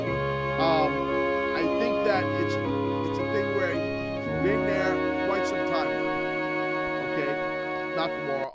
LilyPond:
<<
  \new Staff \with { instrumentName = "Violin" } { \time 4/4 \key ees \minor \tempo 4 = 57 des''4 des''8 ees''8 des''8 ces''8 des''8 ees''8 | des''1 | }
  \new Staff \with { instrumentName = "Viola" } { \time 4/4 \key ees \minor aes'1 | ges'1 | }
  \new Staff \with { instrumentName = "Harmonium" } { \time 4/4 \key ees \minor <aes f' des''>1 | <bes ges' des''>1 | }
  \new Staff \with { instrumentName = "Cello" } { \time 4/4 \key ees \minor f'2.~ f'8 r8 | ees'1 | }
  \new Staff \with { instrumentName = "Grand piano" } { \time 4/4 \key ees \minor des,8 <des' aes'>8 <f' aes'>8 <des' aes'>8 aes,8 <des' aes'>8 <f' aes'>8 <des' aes'>8 | <ees, ees des' ees' ges' ees''>1 | }
>>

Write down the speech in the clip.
it. Um, I think that it's it's a thing where he, he's been there quite some time now. Okay, uh, Nakamura